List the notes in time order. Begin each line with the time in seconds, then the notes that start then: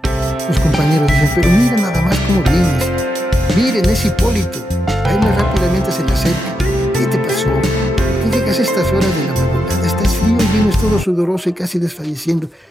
0.04 C2 C3 C4 G4 A4 E5, kick, closed hi-hat
0.22 closed hi-hat
0.39 closed hi-hat
0.57 C2, kick, closed hi-hat
0.74 G5, snare
0.91 closed hi-hat
1.08 C2 E5, kick, closed hi-hat
1.26 closed hi-hat
1.43 C3 D5, kick, closed hi-hat
1.60 closed hi-hat
1.77 closed hi-hat
1.95 C2, closed hi-hat
2.12 C2, snare
2.29 closed hi-hat
2.45 F1 C4 F4 A4 F5, kick, closed hi-hat
2.64 closed hi-hat
2.81 C5, closed hi-hat
2.98 closed hi-hat
3.15 closed hi-hat
3.33 F1, kick, closed hi-hat
3.50 snare
3.67 closed hi-hat
3.84 F1, kick, closed hi-hat
4.01 closed hi-hat
4.19 F2, kick, closed hi-hat
4.36 closed hi-hat
4.53 closed hi-hat
4.70 F2, closed hi-hat
4.87 G1 A4 F5, snare
5.05 B4 G5, high tom
5.22 B1 C5 A5, mid tom
5.39 E5 C6, floor tom
5.55 C2 C3 A3 E4 G4 C5, kick, closed hi-hat
5.91 closed hi-hat
6.08 C2, kick
6.25 snare, closed hi-hat
6.60 C2 G4, kick, closed hi-hat
6.95 C3 A4, closed hi-hat
7.29 A4, closed hi-hat
7.46 C2
7.63 C2, snare, closed hi-hat
7.97 F1 F3 A3 C4 F4 A4 C5, kick, closed hi-hat
8.04 G4
8.32 C5, closed hi-hat
8.67 C5, closed hi-hat
8.84 F1
9.01 snare, closed hi-hat
9.36 F1, closed hi-hat
9.70 F2, closed hi-hat
10.05 kick, closed hi-hat
10.22 F2
10.39 F1, snare, closed hi-hat
10.74 F#1, kick, closed hi-hat